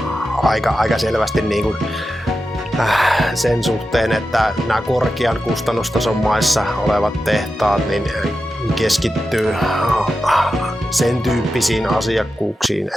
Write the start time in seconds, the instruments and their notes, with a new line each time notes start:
Already playing: fingered electric bass D#2, upright piano B3 D#4 F#4 B4 C#5, string section B4 B5
0.25 fingered electric bass C2, ride
0.42 fingered electric bass C#2, upright piano C#3 C#4 E4 G#4 C#5 E5, string section C#5 C#6, kick, snare, ride
0.70 kick, snare, ride
0.80 fingered electric bass D#2
0.88 upright piano C#4 E4 G#4 C#5 E5, snare, ride
1.16 fingered electric bass C#2, ride
1.34 fingered electric bass E2, upright piano C#4 E4 G#4 C#5 D#5, kick, snare, ride
1.63 fingered electric bass E2, kick, ride
1.80 upright piano C#4 E4 G#4 C#5 E5, snare, ride
2.08 fingered electric bass F1, ride
2.26 fingered electric bass F#1, upright piano C#4 F#4 A#4 C#5 F#5, string section A#4 A#5, kick, snare, ride
2.55 horn section F#3 A#3 C#4 F#4, kick, snare, ride
2.64 fingered electric bass G#1
2.72 horn section F#3 A#3 C#4 F#4, upright piano C#4 F#4 A#4 C#5 F#5, snare, ride
3.01 fingered electric bass F#1, horn section F#3 A#3 C#4 F#4, ride
3.17 fingered electric bass A#1, upright piano C#4 F#4 A#4 C#5 F#5, kick, snare, ride
3.48 fingered electric bass A#1, kick, ride
3.64 upright piano C#4 F#4 A#4 C#5 F#5, snare, ride
3.92 fingered electric bass E1, upright piano E3 B3 E4 G#4 B4 E5, string section B4 B5, kick, ride
4.12 snare, ride
4.39 kick, snare, ride
4.49 fingered electric bass E1
4.56 upright piano B3 E4 G#4 B4 C#5, snare, ride
4.85 fingered electric bass F#1, ride
5.02 fingered electric bass E1, upright piano B3 E4 G#4 B4 E5, string section C#5 C#6, kick, snare, ride
5.31 fingered electric bass A#1, kick, ride
5.48 upright piano B3 E4 G#4 B4 E5, snare, ride
5.77 fingered electric bass A#1, ride
5.94 fingered electric bass B1, upright piano B2 B3 D#4 F#4 B4 D#5, baritone saxophone B2, string section B4 B5, kick, snare, ride
6.23 horn section F#3 B3 D#4 F#4, kick, snare, ride
6.32 fingered electric bass C#2
6.40 horn section F#3 B3 D#4 F#4, upright piano B3 D#4 F#4 B4 D#5, snare, ride
6.68 fingered electric bass B1, horn section F#3 B3 D#4 F#4, ride
6.85 fingered electric bass D#2, upright piano B3 D#4 F#4 B4 C#5, kick, snare, ride
7.14 fingered electric bass D#2, kick, ride
7.31 upright piano B3 D#4 F#4 B4 C#5, string section D#5 D#6, snare, ride
7.60 fingered electric bass C2, baritone saxophone F#2, ride
7.77 fingered electric bass C#2, baritone saxophone G#2, upright piano C#3 C#4 E4 G#4 C#5 E5, string section C#5 C#6, kick, snare, ride
8.05 kick, snare, ride
8.16 fingered electric bass D#2
8.23 upright piano C#4 E4 G#4 C#5 E5, snare, ride
8.51 fingered electric bass C#2, ride
8.69 fingered electric bass E2, baritone saxophone F#2, upright piano C#4 E4 G#4 C#5 E5, kick, snare, ride
8.97 fingered electric bass E2, string section E5 E6, kick, ride
9.15 upright piano C#4 E4 G#4 C#5 E5, snare, ride
9.44 fingered electric bass F1, baritone saxophone E2, ride
9.60 fingered electric bass F#1, baritone saxophone F#2, upright piano C#4 F#4 A#4 C#5 F#5, string section D#5 D#6, kick, snare, ride
9.88 horn section F#3 A#3 C#4 F#4, kick, ride
9.99 fingered electric bass G#1
10.07 horn section F#3 A#3 C#4 F#4, upright piano C#4 F#4 A#4 C#5 D#5, snare, ride
10.34 fingered electric bass F#1, horn section F#3 A#3 C#4 F#4, string section C#5 C#6, ride
10.52 fingered electric bass A#1, upright piano C#4 F#4 A#4 C#5 F#5, kick, snare, ride
10.81 fingered electric bass A#1, kick, ride
10.98 fingered electric bass F#1, upright piano C#4 F#4 A#4 C#5 F#5, snare, ride
11.26 fingered electric bass E1, baritone saxophone D#2, upright piano E3 B3 E4 G#4 B4 E5, string section A#4 A#5, kick, ride
11.44 baritone saxophone E2, snare, ride
11.72 kick, snare, ride
11.81 fingered electric bass B1
11.89 upright piano B3 E4 G#4 B4 E5, snare, ride
12.18 fingered electric bass C#2, ride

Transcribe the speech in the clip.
aika, aika selvästi niin kuin sen suhteen, että nämä korkean kustannustason maissa olevat tehtaat niin äh, keskittyy äh, sen tyyppisiin asiakkuuksiin,